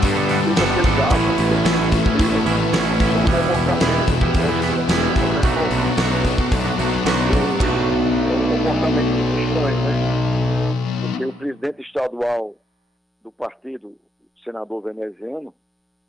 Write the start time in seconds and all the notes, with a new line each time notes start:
Already playing: G2 D3 G3 B3 D4 A4 B4 G5 A5 D6
0.02 G2 D3 G3 B3 D4, kick, open hi-hat
0.16 D3 G3 B3 D4 A4
0.29 G2 D3 G3 B3 D4 A4, snare, open hi-hat
0.43 D3 G3, muted clean electric guitar stroke
0.55 G1 G2 D3 G3 B3 D4 A4, snare, open hi-hat
0.83 G#1 G2 D3 G3 B3 D4 A4, kick, snare, open hi-hat
0.97 B3 D4 A4
1.10 A1 A2 E3 A3 B3 C#4 E4 E5 C#6, kick, open hi-hat
1.38 A1 A2 E3 A3, open hi-hat
1.51 A3 B3 C#4 E4
1.55 E3
1.63 A1 A2 E3 A3 B3 C#4 E4, snare, open hi-hat
1.67 A3
1.91 A2 E3 A3 C#4 E4, muted clean electric guitar stroke, kick, open hi-hat
1.95 A3
2.04 A3 B3 C#4 E4, kick
2.08 E3
2.17 A1 A2 E3 A3 C#4 E4, kick, open hi-hat
2.31 A3 B3 C#4 E4
2.36 E3
2.44 A1 A2 E3 B3 C#4 E4, open hi-hat
2.49 A3
2.58 A3, muted clean electric guitar stroke
2.63 E3
2.72 A1 A2 E3 A3 B3 C#4 E4, snare, open hi-hat
2.99 A2 E3 A3 B3 C#4 E4, kick, open hi-hat
3.13 B3 C#4 E4
3.26 E1 E2 B2 E3 G3 B3 E4 G5 E6, kick, open hi-hat
3.53 E1 E2 B2 E3, open hi-hat
3.67 B2 E3 G3 B3 E4
3.80 E1 E2 B2 E3 G3 B3 E4, snare, open hi-hat
4.07 E1 E2 B2 E3, muted clean electric guitar stroke, kick, open hi-hat
4.20 B2 E3 G3 B3 E4, kick
4.34 E2, kick, open hi-hat
4.48 B2 E3 G3 B3 E4
4.61 E2 B2 E3 G3 B3 E4, snare, open hi-hat
4.75 B2 E3, muted clean electric guitar stroke
4.88 E1 E2 B2 E3 G3 B3 E4, snare, open hi-hat
5.16 A1 E2 B2 E3 G3 B3 E4, kick, snare, open hi-hat
5.29 E3 G3 B3 E4
5.43 B1 B2 F#3 A3 B3 D4 F#4 F#5 A5 D6, kick, open hi-hat
5.69 B1 B2 F#3 B3, open hi-hat
5.84 F#3 A3 B3 D4 F#4
5.96 B1 B2 F#3 A3 B3 D4 F#4, snare, open hi-hat
6.24 B2 F#3 B3, muted clean electric guitar stroke, kick, open hi-hat
6.38 F#3 A3 B3 D4 F#4, kick
6.52 B1, kick, open hi-hat
6.64 A3 B3 D4 F#4
6.68 F#3
6.78 B1 B2 F#3 A3 B3 D4 F#4, open hi-hat
6.92 F#3 B3, muted clean electric guitar stroke
7.05 B1 B2 F#3 A3 B3 D4 F#4, snare, open hi-hat
7.32 B2 F#3 A3 B3 D4 F#4, kick, open hi-hat
7.47 A3 D4 F#4
7.59 B1 B2 F#3 A3 B3 D4 F#4 A4 D5, kick, ride bell
7.64 B3